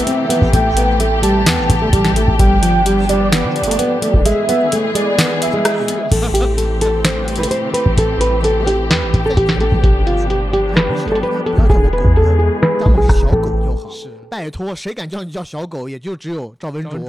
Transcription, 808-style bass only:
0, 0, Header, 1, 2, 480
1, 0, Start_track
1, 0, Key_signature, 0, "minor"
1, 0, Tempo, 465116
1, 551, Time_signature, 4, 2, 24, 8
1, 15346, End_track
2, 0, Start_track
2, 0, Title_t, "808-style bass"
2, 0, Program_c, 0, 38
2, 432, Note_on_c, 0, 33, 107
2, 547, Note_off_c, 0, 33, 0
2, 552, Note_on_c, 0, 33, 109
2, 1512, Note_on_c, 0, 40, 102
2, 1527, Note_off_c, 0, 33, 0
2, 1631, Note_on_c, 0, 33, 99
2, 1647, Note_off_c, 0, 40, 0
2, 1745, Note_off_c, 0, 33, 0
2, 1750, Note_on_c, 0, 33, 106
2, 1981, Note_off_c, 0, 33, 0
2, 1991, Note_on_c, 0, 33, 110
2, 2337, Note_off_c, 0, 33, 0
2, 2351, Note_on_c, 0, 33, 102
2, 2467, Note_off_c, 0, 33, 0
2, 2471, Note_on_c, 0, 31, 109
2, 3552, Note_on_c, 0, 50, 101
2, 3567, Note_off_c, 0, 31, 0
2, 3732, Note_on_c, 0, 31, 99
2, 3747, Note_off_c, 0, 50, 0
2, 3903, Note_off_c, 0, 31, 0
2, 4272, Note_on_c, 0, 28, 102
2, 4387, Note_off_c, 0, 28, 0
2, 6311, Note_on_c, 0, 33, 107
2, 7710, Note_off_c, 0, 33, 0
2, 8111, Note_on_c, 0, 33, 105
2, 8227, Note_off_c, 0, 33, 0
2, 8231, Note_on_c, 0, 33, 104
2, 9191, Note_on_c, 0, 40, 103
2, 9206, Note_off_c, 0, 33, 0
2, 9311, Note_on_c, 0, 33, 102
2, 9326, Note_off_c, 0, 40, 0
2, 9425, Note_off_c, 0, 33, 0
2, 9430, Note_on_c, 0, 33, 106
2, 9661, Note_off_c, 0, 33, 0
2, 9671, Note_on_c, 0, 33, 107
2, 10017, Note_off_c, 0, 33, 0
2, 10031, Note_on_c, 0, 33, 104
2, 10147, Note_off_c, 0, 33, 0
2, 10151, Note_on_c, 0, 31, 104
2, 11231, Note_on_c, 0, 50, 102
2, 11247, Note_off_c, 0, 31, 0
2, 11411, Note_on_c, 0, 31, 99
2, 11426, Note_off_c, 0, 50, 0
2, 11582, Note_off_c, 0, 31, 0
2, 11951, Note_on_c, 0, 31, 105
2, 12067, Note_off_c, 0, 31, 0
2, 12071, Note_on_c, 0, 28, 110
2, 12417, Note_off_c, 0, 28, 0
2, 12431, Note_on_c, 0, 40, 107
2, 12892, Note_off_c, 0, 40, 0
2, 13271, Note_on_c, 0, 35, 105
2, 13501, Note_off_c, 0, 35, 0
2, 13511, Note_on_c, 0, 28, 109
2, 13745, Note_off_c, 0, 28, 0
2, 13751, Note_on_c, 0, 33, 109
2, 14198, Note_off_c, 0, 33, 0
2, 15346, End_track
0, 0, End_of_file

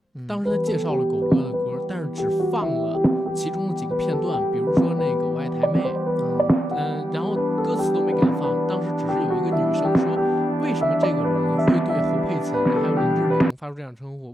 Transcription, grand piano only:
0, 0, Header, 1, 2, 480
1, 0, Start_track
1, 0, Key_signature, 1, "minor"
1, 0, Tempo, 431655
1, 503, Time_signature, 4, 2, 24, 8
1, 15016, End_track
2, 0, Start_track
2, 0, Title_t, "Grand piano"
2, 0, Program_c, 0, 0
2, 504, Note_on_c, 0, 71, 93
2, 715, Note_off_c, 0, 71, 0
2, 743, Note_on_c, 0, 69, 80
2, 955, Note_off_c, 0, 69, 0
2, 983, Note_on_c, 0, 67, 86
2, 1303, Note_off_c, 0, 67, 0
2, 1352, Note_on_c, 0, 71, 85
2, 1662, Note_off_c, 0, 71, 0
2, 1703, Note_on_c, 0, 71, 93
2, 2023, Note_off_c, 0, 71, 0
2, 2422, Note_on_c, 0, 67, 88
2, 2635, Note_off_c, 0, 67, 0
2, 2663, Note_on_c, 0, 66, 82
2, 2875, Note_off_c, 0, 66, 0
2, 2902, Note_on_c, 0, 64, 88
2, 3222, Note_off_c, 0, 64, 0
2, 3270, Note_on_c, 0, 67, 85
2, 3581, Note_off_c, 0, 67, 0
2, 3623, Note_on_c, 0, 67, 90
2, 3943, Note_off_c, 0, 67, 0
2, 4343, Note_on_c, 0, 71, 90
2, 4555, Note_off_c, 0, 71, 0
2, 4582, Note_on_c, 0, 69, 84
2, 4795, Note_off_c, 0, 69, 0
2, 4822, Note_on_c, 0, 67, 90
2, 5143, Note_off_c, 0, 67, 0
2, 5191, Note_on_c, 0, 71, 86
2, 5501, Note_off_c, 0, 71, 0
2, 5544, Note_on_c, 0, 71, 92
2, 5864, Note_off_c, 0, 71, 0
2, 6262, Note_on_c, 0, 74, 90
2, 6475, Note_off_c, 0, 74, 0
2, 6502, Note_on_c, 0, 72, 83
2, 6714, Note_off_c, 0, 72, 0
2, 6743, Note_on_c, 0, 71, 89
2, 7063, Note_off_c, 0, 71, 0
2, 7110, Note_on_c, 0, 74, 91
2, 7420, Note_off_c, 0, 74, 0
2, 7462, Note_on_c, 0, 78, 93
2, 7783, Note_off_c, 0, 78, 0
2, 8183, Note_on_c, 0, 71, 92
2, 8395, Note_off_c, 0, 71, 0
2, 8423, Note_on_c, 0, 69, 81
2, 8635, Note_off_c, 0, 69, 0
2, 8662, Note_on_c, 0, 67, 86
2, 8983, Note_off_c, 0, 67, 0
2, 9030, Note_on_c, 0, 71, 83
2, 9341, Note_off_c, 0, 71, 0
2, 9383, Note_on_c, 0, 71, 90
2, 9703, Note_off_c, 0, 71, 0
2, 10103, Note_on_c, 0, 67, 90
2, 10315, Note_off_c, 0, 67, 0
2, 10343, Note_on_c, 0, 66, 80
2, 10555, Note_off_c, 0, 66, 0
2, 10582, Note_on_c, 0, 64, 89
2, 10902, Note_off_c, 0, 64, 0
2, 10949, Note_on_c, 0, 67, 87
2, 11260, Note_off_c, 0, 67, 0
2, 11303, Note_on_c, 0, 67, 92
2, 11623, Note_off_c, 0, 67, 0
2, 12023, Note_on_c, 0, 76, 94
2, 12235, Note_off_c, 0, 76, 0
2, 12264, Note_on_c, 0, 74, 83
2, 12475, Note_off_c, 0, 74, 0
2, 12504, Note_on_c, 0, 71, 92
2, 12823, Note_off_c, 0, 71, 0
2, 12871, Note_on_c, 0, 76, 84
2, 13181, Note_off_c, 0, 76, 0
2, 13223, Note_on_c, 0, 76, 92
2, 13543, Note_off_c, 0, 76, 0
2, 13942, Note_on_c, 0, 71, 91
2, 14155, Note_off_c, 0, 71, 0
2, 14182, Note_on_c, 0, 69, 79
2, 14394, Note_off_c, 0, 69, 0
2, 14421, Note_on_c, 0, 67, 90
2, 14742, Note_off_c, 0, 67, 0
2, 14791, Note_on_c, 0, 71, 89
2, 15016, Note_off_c, 0, 71, 0
2, 15016, End_track
0, 0, End_of_file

